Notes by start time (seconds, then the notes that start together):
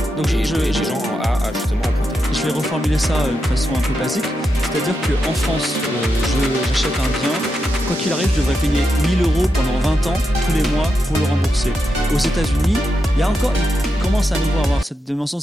Already playing: G1 G3 D4 F4 A#4 D5, riser
0.04 closed hi-hat
0.22 G1 F3 G3 A#3 D4 F4 G4 A#4 D5, kick, closed hi-hat
0.44 closed hi-hat
0.55 G3 D4 F4 A#4 D5, kick, closed hi-hat
0.60 closed hi-hat
0.64 closed hi-hat
0.75 G1 G3 D4 F4 A#4 G5
0.82 F3 G3 A#3 D4, closed hi-hat
0.86 G4, closed hi-hat
0.95 closed hi-hat
1.00 closed hi-hat
1.04 G3 D4 F4 A#4 D5, closed hi-hat
1.24 G1 G3 D4 F4 A#4 D5, kick, closed hi-hat
1.35 closed hi-hat
1.40 closed hi-hat
1.44 closed hi-hat
1.55 G2 G3 D4 F4 A#4 D5, closed hi-hat
1.60 closed hi-hat
1.64 kick, closed hi-hat
1.82 C2 D#3 A#3 C4 D4 D#4 G4 C5 D5, kick, clap, closed hi-hat
2.04 closed hi-hat
2.15 C2 A#3 D#4 G4 C5 D5, kick, closed hi-hat
2.20 closed hi-hat
2.24 clap, closed hi-hat
2.35 C2 A#3 D#4 G4 C5 F5
2.42 D#3 A#3 C4 D4, closed hi-hat
2.46 G4, closed hi-hat
2.55 closed hi-hat
2.60 D#3 A#3, closed hi-hat
2.64 C2 A#3 C4 D4 D#4 G4 C5 D5, clap, closed hi-hat
2.84 kick, closed hi-hat
2.95 C2 A#3 D#4 G4 C5 D5, closed hi-hat
3.00 closed hi-hat
3.04 kick, clap, closed hi-hat
3.15 C2 A#3 D#4 G4 C5 F5, closed hi-hat
3.20 D#3 A#3, closed hi-hat
3.24 C4 D4 G4, closed hi-hat
3.42 D#3 A#3 C4 D4 D#4 G4 C5 D5, kick, clap, closed hi-hat
3.46 G4
3.64 closed hi-hat
3.75 A#3 D#4 G4 C5 D5, kick, closed hi-hat
3.79 closed hi-hat
3.84 clap, closed hi-hat
3.95 A#3 D#4 G4 C5 F5
4.02 D#3 A#3 C4 D4, closed hi-hat
4.06 G4, closed hi-hat
4.15 closed hi-hat
4.20 D#3 A#3, closed hi-hat
4.24 A#3 C4 D4 D#4 G4 C5 D5, clap, closed hi-hat
4.44 kick, closed hi-hat
4.55 A#3 D#4 G4 C5 D5, closed hi-hat
4.60 closed hi-hat
4.64 clap, closed hi-hat
4.75 A#3 D#4 G4 C5 F5, closed hi-hat
4.80 D#3 A#3, closed hi-hat
4.84 C4 D4 G4, closed hi-hat
5.02 D3 A3 C4 D4 F#4 C5 D5, kick, clap, closed hi-hat
5.24 clap, closed hi-hat
5.35 A3 D4 F#4 C5 D5, kick, closed hi-hat
5.40 D3 A3, closed hi-hat
5.44 A3 C4 D4 F#4 C5 D5, clap, closed hi-hat
5.64 clap, closed hi-hat
5.70 closed hi-hat
5.75 A3 D4 F#4 C5 D5, closed hi-hat
5.80 D3 A3, closed hi-hat
5.84 A3 C4 D4 F#4 C5 D5, clap, closed hi-hat
6.04 kick, clap, closed hi-hat
6.15 A3 D4 F#4 C5 D5, closed hi-hat
6.19 D3 A3, closed hi-hat
6.24 D2 A3 C4 D4 F#4 C5 D5, kick, clap, closed hi-hat
6.35 closed hi-hat
6.40 closed hi-hat
6.44 clap, closed hi-hat
6.55 A#3 D4 G4 C5 D5
6.62 D3 A#3 C4 D4 G4 C5 D5, kick, clap, closed hi-hat
6.75 clap
6.82 D3 A#3 C4 D4 G4 C5 D5, clap, closed hi-hat
6.95 kick, clap, closed hi-hat
7.00 D3 A#3, closed hi-hat
7.04 A#3 C4 D4 G4 C5 D5, clap, closed hi-hat
7.15 clap
7.22 D3 A#3 C4 D4 G4 C5 D5, clap, closed hi-hat
7.26 G4, closed hi-hat
7.35 clap, closed hi-hat
7.40 D3 A#3, closed hi-hat
7.44 A#3 C4 D4 G4 C5 D5, clap, closed hi-hat
7.55 clap
7.62 D3 A#3 C4 D4 G4 C5 D5, kick, clap, closed hi-hat
7.66 G4
7.75 clap, closed hi-hat
7.80 D3 A#3, closed hi-hat
7.84 C4 D4 G4
8.02 D3 A#3 C4 D4
8.06 G4
8.24 C2 A#3 D#4 G4 C5 D5, kick, closed hi-hat, crash
8.44 closed hi-hat
8.55 C2 A#3 D#4 G4 C5 D5, kick, closed hi-hat
8.60 closed hi-hat
8.64 closed hi-hat
8.75 C2 A#3 D#4 G4 C5 F5
8.84 closed hi-hat
8.90 closed hi-hat
8.95 closed hi-hat
9.00 closed hi-hat
9.04 C2 A#3 D#4 G4 C5 D5, snare
9.24 C2 A#3 D#4 G4 C5 D5, kick, closed hi-hat
9.35 closed hi-hat
9.40 closed hi-hat
9.44 kick, closed hi-hat
9.55 F1 G#3 F4 G4 C5 D#5, closed hi-hat
9.64 closed hi-hat
9.84 F1 G#3 F4 G4 C5 D#5, kick, closed hi-hat
10.04 closed hi-hat
10.15 F1 G#3 F4 G4 C5 D#5, kick, closed hi-hat
10.20 closed hi-hat
10.24 closed hi-hat
10.35 F1 G#3 F4 G4 C5 G5
10.44 closed hi-hat
10.50 closed hi-hat
10.55 closed hi-hat
10.60 closed hi-hat
10.64 F1 G#3 F4 G4 C5 D#5, snare
10.84 F1 G#3 F4 G4 C5 D#5, kick, closed hi-hat
10.95 closed hi-hat
11.00 closed hi-hat
11.04 closed hi-hat
11.15 F2 G#3 F4 G4 C5 D#5, closed hi-hat
11.24 closed hi-hat
11.44 D1 A3 D4 F#4 C5 D5, kick, closed hi-hat
11.64 closed hi-hat
11.75 D1 A3 D4 F#4 C5 D5, kick, closed hi-hat
11.80 closed hi-hat
11.84 closed hi-hat
11.95 D1 A3 D4 F#4 C5 F#5
12.04 closed hi-hat
12.10 closed hi-hat
12.15 closed hi-hat
12.20 closed hi-hat
12.24 D1 A3 D4 F#4 C5 D5, snare, closed hi-hat
12.44 D2 A3 D4 F#4 C5 D5, kick, closed hi-hat
12.55 closed hi-hat
12.60 closed hi-hat
12.64 kick, closed hi-hat
12.75 G1 G3 D4 F4 A#4 D5, closed hi-hat
12.84 closed hi-hat
13.04 G1 G3 D4 F4 A#4 D5, kick, closed hi-hat
13.24 closed hi-hat
13.35 G1 G3 D4 F4 A#4 D5, kick, closed hi-hat
13.40 closed hi-hat
13.44 closed hi-hat
13.55 G1 G3 D4 F4 A#4 G5
13.64 closed hi-hat
13.70 closed hi-hat
13.75 closed hi-hat
13.80 closed hi-hat
13.84 G1 G3 D4 F4 A#4 D5, snare, closed hi-hat
14.04 G1 G3 D4 F4 A#4 D5, kick, closed hi-hat
14.15 closed hi-hat
14.20 closed hi-hat
14.24 closed hi-hat
14.35 G1 G3 D4 F4 A#4 D5, closed hi-hat
14.44 closed hi-hat
14.64 C2 A#3 D#4 G4 C5 D5, kick, closed hi-hat